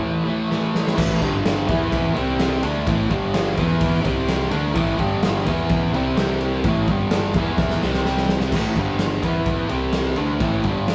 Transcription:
Already playing: E3 A3
0.25 A3
0.30 E3
0.49 A2 E3, snare
0.53 A3
0.75 snare
0.87 snare
0.96 A1 A2 E3 A3, kick, crash
1.21 G1 G2 D3 G3, kick, ride
1.45 snare, ride
1.68 E2 E3 B3 E4, kick, ride
1.92 kick, ride
2.15 C2 C3 G3 C4, ride
2.39 snare, ride
2.62 D2 D3 A3 D4, ride
2.87 A1 A2 E3 A3, kick, ride
3.09 G1 G2 D3 G3, kick, ride
3.34 snare, ride
3.57 E2 E3 B3 E4, kick, ride
3.81 kick, ride
4.05 C2 C3 G3 C4, kick, ride
4.28 snare, ride
4.50 D2 D3 A3 D4, ride
4.73 A1 A2 E3 A3, kick, ride
4.97 G1 G2 D3 G3, kick, ride
5.23 snare, ride
5.46 E2 E3 B3 E4, kick, ride
5.69 kick, ride
5.92 C2 C3 G3 C4, ride
6.17 C2 C3 G3 C4, snare, ride
6.41 ride
6.64 A1 A2 E3, kick, ride
6.68 A3
6.87 G1 G2 D3 G3, kick, ride
7.11 snare, ride
7.34 E2 E3 B3 E4, kick, ride
7.58 kick, snare
7.70 snare
7.82 C2 C3 G3 C4, snare
7.94 snare
8.05 C2 C3 G3 C4, snare
8.17 snare
8.29 snare
8.40 snare
8.52 A1 A2 E3 A3, kick, crash
8.75 G1 G2 D3 G3, kick, ride
8.99 snare, ride
9.22 E2 E3 B3 E4, kick, ride
9.46 kick, ride
9.69 C2 C3 G3 C4, ride
9.92 snare, ride
10.16 D2 D3 A3 D4, ride
10.40 A1 A2 E3 A3, kick, ride
10.64 G1 G2 D3 G3, kick, ride
10.88 snare, ride

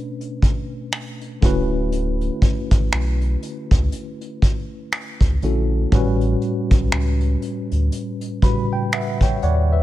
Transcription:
Already playing: B2 A3 C#4 D4 B4
0.21 closed hi-hat
0.42 kick, closed hi-hat
0.92 finger snap, closed hi-hat
1.21 closed hi-hat
1.41 D1 D3 A3 C#4 E4 F#4, kick, closed hi-hat
1.45 B4
1.92 closed hi-hat
2.21 closed hi-hat
2.42 kick, closed hi-hat
2.71 A1, kick, closed hi-hat
2.92 B1, finger snap, closed hi-hat
3.21 closed hi-hat
3.43 closed hi-hat
3.71 C#2, kick, closed hi-hat
3.92 closed hi-hat
4.21 closed hi-hat
4.42 kick, closed hi-hat
4.92 finger snap, closed hi-hat
5.21 C#2, kick, closed hi-hat
5.42 A#1 D3 A3 C#4 E4 F#4 A4, closed hi-hat
5.92 A1 A2 G3 C#4 F#4 B4, kick, closed hi-hat
6.21 closed hi-hat
6.42 closed hi-hat
6.71 B1, kick, closed hi-hat
6.92 C#2, finger snap, closed hi-hat
7.21 closed hi-hat
7.42 closed hi-hat
7.71 D2, closed hi-hat
7.92 closed hi-hat
8.21 closed hi-hat
8.42 A2 C#3 G3 F#4 B4 B5, kick, closed hi-hat
8.73 G5
8.92 B4 E5 F#5, finger snap, closed hi-hat
9.21 C#5 G5, kick, closed hi-hat
9.42 D#2 C#5 D5 F#5, closed hi-hat
9.72 B4 E5

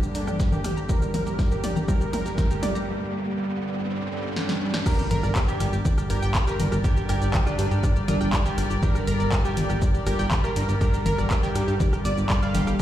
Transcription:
Already playing: G2 D3 G3 A#3 G4, riser
0.03 G4, shaker
0.15 D4 A#4, closed hi-hat, open hi-hat, shaker
0.27 G5, cross-stick, mid tom, shaker
0.40 G2 D3 G3, kick, snare, closed hi-hat, shaker
0.52 G4 A#4, low conga, shaker
0.64 G4, cross-stick, closed hi-hat, open hi-hat, mid tom, shaker
0.77 A#5, shaker
0.89 G2 D3 G3 G4 A#4, kick, closed hi-hat, mid tom, shaker
1.02 G4, shaker
1.14 A#4, closed hi-hat, open hi-hat, mid tom, low conga, shaker
1.27 G4, closed hi-hat, shaker
1.39 G5, kick, snare, open hi-hat, mid tom, shaker
1.51 G4 A#4, shaker
1.64 G2 D3 G3 D5, closed hi-hat, open hi-hat, mid tom, shaker
1.76 A#5, low conga, shaker
1.88 G2 D3 G3 G4 A#4, kick, closed hi-hat, mid tom, shaker
2.01 G4, shaker
2.13 A#4, closed hi-hat, open hi-hat, mid tom, shaker
2.26 G4, snare, shaker
2.38 G5, kick, snare, closed hi-hat, mid tom, low conga, shaker
2.50 G4 A#4, closed hi-hat, shaker
2.63 G2 D3 G3 D5, closed hi-hat, open hi-hat, mid tom, shaker
2.75 A#5, closed hi-hat, shaker
2.88 G2 D3 G3
3.37 G2 D3 G3
3.87 G2 D3 G3
4.12 G2 D3 G3
4.36 G2 D3 G3, snare
4.49 snare
4.61 G2 D3 G3
4.74 snare
4.86 G2 D3 G3 G4 A#4 D5 A#5, kick, cross-stick, closed hi-hat, crash, impact, shaker
4.99 G4, shaker
5.11 G1 A#4 A#5, closed hi-hat, open hi-hat, low conga, shaker
5.23 G1 D5, cross-stick, closed hi-hat, shaker
5.36 G4, kick, snare, clap, open hi-hat, shaker
5.48 G4 G5, shaker
5.60 G1 G2 D3 G3 G4, cross-stick, closed hi-hat, open hi-hat, shaker
5.73 G1 G4, shaker
5.85 D5, kick, closed hi-hat, low conga, shaker
5.98 G4, cross-stick, shaker
6.10 G1 G4 A#4 G5, closed hi-hat, open hi-hat, shaker
6.22 G1 G5, snare, shaker
6.35 G4, kick, cross-stick, snare, clap, closed hi-hat, shaker
6.47 G4 A#4 A#5, closed hi-hat, shaker
6.60 G1 G2 D3 G3, closed hi-hat, open hi-hat, low conga, shaker
6.72 G1 G4, cross-stick, closed hi-hat, shaker
6.84 G2 D3 G3 G4 G5, kick, closed hi-hat, shaker
6.97 G4, shaker
7.09 G1 G4 A#4 G5, cross-stick, closed hi-hat, open hi-hat, shaker
7.22 G1 D5, shaker
7.34 G4, kick, snare, clap, closed hi-hat, low conga, shaker
7.46 D4 G4 D5, cross-stick, shaker
7.59 G2 D3 G3 G4, closed hi-hat, open hi-hat, shaker
7.71 G2 G4, closed hi-hat, shaker
7.83 D5, kick, cross-stick, closed hi-hat, shaker
7.96 G4, shaker
8.08 G1 D4 A#4 D5, closed hi-hat, open hi-hat, low conga, shaker
8.21 G1 G5, cross-stick, shaker
8.33 G4, kick, snare, clap, closed hi-hat, shaker
8.45 G4 G5, shaker
8.58 G1 G2 D3 G3, cross-stick, closed hi-hat, open hi-hat, shaker
8.70 G1 G4, shaker
8.83 G2 D3 G3 G4 A#4 A#5, kick, closed hi-hat, low conga, shaker
8.95 G4, cross-stick, shaker
9.07 G1 A#4 A#5, closed hi-hat, open hi-hat, shaker
9.20 G1 D5, closed hi-hat, shaker
9.32 G4, kick, cross-stick, snare, clap, open hi-hat, shaker
9.45 G4 G5, shaker
9.57 G1 G2 D3 G3 G4, closed hi-hat, open hi-hat, low conga, shaker
9.70 G1 G4, cross-stick, shaker
9.82 D5, kick, closed hi-hat, shaker
9.94 G4, shaker
10.06 G1 G4 A#4 G5, cross-stick, closed hi-hat, open hi-hat, shaker
10.19 G1 G5, snare, shaker
10.31 G4, kick, snare, clap, closed hi-hat, low conga, shaker
10.44 G4 A#4 A#5, cross-stick, closed hi-hat, shaker
10.56 G1 G2 D3 G3, closed hi-hat, open hi-hat, shaker
10.69 G1 G4, closed hi-hat, shaker
10.81 G2 D3 G3 G4 A#4 A#5, kick, cross-stick, closed hi-hat, shaker
10.94 G4, shaker
11.06 G1 A#4 A#5, closed hi-hat, open hi-hat, low conga, shaker
11.18 G1 D5, cross-stick, shaker
11.31 G4, kick, snare, clap, closed hi-hat, shaker
11.43 G4 G5, shaker
11.55 G2 D3 G3 G4, cross-stick, closed hi-hat, open hi-hat, shaker
11.68 G2 G4, closed hi-hat, shaker
11.80 D5, kick, closed hi-hat, low conga, shaker
11.93 G4, cross-stick, shaker
12.05 G1 D5 D6, closed hi-hat, open hi-hat, shaker
12.18 G1, shaker
12.30 G2 D3 G3 D5, kick, cross-stick, snare, clap, closed hi-hat, shaker
12.42 G2 D3 G3 D5 F5 F6, shaker
12.55 G1 G4, closed hi-hat, open hi-hat, low conga, shaker
12.67 G1 G4, cross-stick, shaker

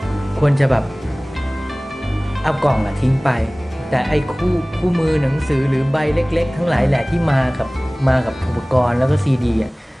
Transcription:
0.01 G1 G2 D3 F3 B3 F4 G4 A4
0.21 G2 D3 F3 B3 F4 G4
0.34 G2 D3 E3 F3 B3 F4 G4
0.55 G2 E3 F3 B3 F4 G4, muted upright bass stroke
0.68 A1 G2 F3 B3 F4 G4
0.89 G2 F3 B3 F4 G4, muted upright bass stroke
1.01 B1 G2 D3 E3 F3 B3 F4 G4
1.23 G2 E3 F3 B3 F4 G4, muted upright bass stroke
1.35 C2 C3 G3 C4 E4 G4 C5
1.57 C3 G3 C4 E4 G4
1.69 C3 G3 A3 C4 E4 G4 D5
1.90 C3 A3 C4 E4 G4 D5, muted upright bass stroke
2.02 G1 C3 G3 A#3 C4 E4 G4 D5
2.24 C3 A#3 C4 E4 G4
2.35 C3 G3 A3 C4 E4 G4 C5
2.58 C3 A3 C4 E4 G4 C5, muted upright bass stroke
2.69 G1 G2 D3 F3 B3 F4 G4 A4
2.91 G2 D3 F3 B3 F4 G4
3.03 G2 D3 E3 F3 B3 F4 G4
3.24 G2 E3 F3 B3 F4 G4, muted upright bass stroke
3.36 D2 G2 F3 B3 F4 G4
3.59 G2 F3 B3 F4 G4
3.70 G2 D3 E3 F3 B3 F4 G4
3.92 G2 E3 F3 B3 F4 G4, muted upright bass stroke
4.04 G1 G2 D3 F3 B3 F4 G4 B4
4.25 G2 D3 F3 B3 F4 G4, muted upright bass stroke
4.38 G1 G2 D3 E3 F3 B3 F4 G4 D5
4.60 G2 E3 F3 B3 F4 G4
4.72 A1 G2 F3 B3 F4 G4 D5
4.93 G2 F3 B3 F4 G4 D5
5.05 B1 G2 D3 E3 F3 B3 F4 G4 B4
5.27 G2 E3 F3 B3 F4 G4, muted upright bass stroke
5.39 C2 C3 G3 C4 E4 G4 C5
5.60 C3 G3 C4 E4 G4
5.73 C3 G3 A3 C4 E4 G4
5.94 C3 A3 C4 E4 G4, muted upright bass stroke
6.06 G1 C3 G3 A#3 C4 E4 G4
6.28 C3 A#3 C4 E4 G4
6.40 C3 G3 A3 C4 E4 G4
6.61 C3 A3 C4 E4 G4, muted upright bass stroke
6.73 C2 C3 G3 C4 E4 G4
6.95 C4 E4 G4 G5, muted upright bass stroke
7.07 A1 C3 G3 C4 E4 G4
7.27 C4 E4 G4 E5, muted upright bass stroke
7.39 B1 G3 C4 E4 G4 D5
7.61 C4 E4 G4 C5, muted upright bass stroke
7.74 C2 C3 G3 C4 E4 G4 A4
7.94 C4 E4 G4, muted upright bass stroke
8.07 D2 G2 D3 F3 B3 E4 F4 G4
8.28 F3 B3 D4 F4 G4, muted upright bass stroke
8.40 E2 G2 D3 F3 B3 D4 F4 G4
8.61 F3 B3 F4 G4, muted upright bass stroke
8.75 F2 F3 B3 F4 G4
8.95 F3 B3 F4 G4, muted upright bass stroke
9.08 G2 D3 F3 B3 F4 G4
9.28 F3 B3 F4 G4, muted upright bass stroke
9.40 C2 C3 G3 C4 E4 G4
9.63 C4 E4 G4, muted upright bass stroke

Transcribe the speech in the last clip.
ควรจะแบบเอากล่องอะทิ้งไปอืมแต่ไอ้คู่คู่มือหนังสือหรือใบเล็ก ๆ ทั้งหลายแหละที่มากับมากับอุปกรณ์แล้วก็ซีดีอะ